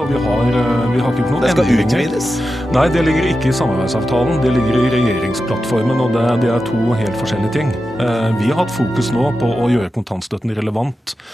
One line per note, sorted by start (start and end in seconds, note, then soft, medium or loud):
0.00 0.13 G2 medium
0.00 1.81 B3 soft
0.00 2.50 B3 medium
0.00 2.65 B3 medium
0.00 2.51 D4 medium
0.00 2.69 D4 medium
0.00 0.96 G4 soft
0.00 2.69 B4 soft
0.00 1.40 D5 medium
0.07 2.63 B1 medium
0.07 2.70 B2 medium
0.07 2.63 B2 medium
0.07 0.94 G3 medium
0.07 0.94 D4 medium
0.07 0.51 G4 medium
0.07 0.98 B4 medium
0.07 0.94 D5 medium
0.07 0.93 B5 medium
0.07 0.99 B5 medium
0.53 2.24 D4 soft
0.53 0.96 F#4 medium
0.95 1.79 G3 medium
0.95 1.39 E4 medium
0.95 1.80 G4 medium
0.95 2.24 G4 medium
0.95 1.82 G4 soft
0.95 1.80 B4 medium
0.95 2.25 G5 medium
1.38 1.79 D4 medium
1.38 2.71 D5 soft
1.80 2.63 G3 medium
1.80 2.64 D4 medium
1.80 2.65 G4 medium
1.80 3.53 G4 medium
1.80 2.65 B4 medium
2.25 2.71 D4 soft
2.65 5.30 C2 medium
2.65 5.38 C3 medium
2.65 3.47 G3 medium
2.65 5.35 G3 medium
2.65 3.47 C4 medium
2.65 3.48 E4 medium
2.65 7.90 E4 medium
2.65 3.48 G4 medium
2.65 3.52 A4 medium
2.65 3.54 A5 medium
2.65 3.48 A5 medium
2.69 5.31 C3 medium
2.69 7.78 E4 medium
3.11 5.77 C4 medium
3.51 5.29 G3 medium
3.51 5.30 C4 medium
3.51 5.31 E4 medium
3.51 4.46 G4 medium
3.51 5.30 G4 medium
3.51 4.90 G4 soft
3.51 4.46 G5 medium
3.51 4.47 G5 medium
4.00 6.61 C5 medium
4.44 5.35 D5 medium
4.44 7.04 E5 medium
4.44 5.33 D6 medium
4.44 5.34 D6 medium
4.91 5.38 G4 soft
5.32 7.90 A1 soft
5.32 7.98 A2 soft
5.32 7.91 A2 medium
5.32 7.01 F#3 medium
5.32 9.48 F#3 medium
5.32 7.78 F#3 medium
5.32 7.02 C4 medium
5.32 7.02 E4 medium
5.32 7.02 A4 medium
5.32 6.19 C5 medium
5.32 6.22 C6 medium
5.32 6.19 C6 medium
5.78 7.98 C4 soft
6.19 7.48 F#4 soft
6.19 7.07 B4 medium
6.19 7.03 B5 medium
6.62 7.98 C5 soft
7.03 7.91 F#3 medium
7.03 7.91 C4 medium
7.03 7.92 E4 soft
7.03 7.96 A4 medium
7.03 7.92 A4 medium
7.03 9.80 E5 soft
7.03 7.93 A5 medium
7.03 7.95 A5 medium
7.49 8.83 F#4 soft
7.92 9.73 A#1 soft
7.92 9.80 A#2 soft
7.92 9.73 A#2 soft
7.92 9.73 F#3 medium
7.92 9.73 F#3 soft
7.92 9.76 C#4 soft
7.92 9.45 E4 soft
7.92 9.73 E4 medium
7.92 8.85 F#4 medium
7.92 9.53 A#4 medium
7.92 9.49 A#5 medium
7.92 9.25 A#5 medium
8.39 9.80 C#4 soft
8.84 9.83 F#4 soft
8.84 9.75 F#4 soft
9.30 9.80 C#5 soft
9.52 9.78 G#4 soft
9.52 9.78 G#5 soft
9.52 9.76 G#5 medium
9.75 9.83 B1 soft
9.75 9.83 B2 soft
9.75 9.83 F#3 soft
9.75 9.83 A3 soft
9.75 9.83 B3 soft
9.75 9.83 D#4 soft
9.75 9.83 G4 soft
9.75 9.83 A4 soft
9.75 9.83 G5 soft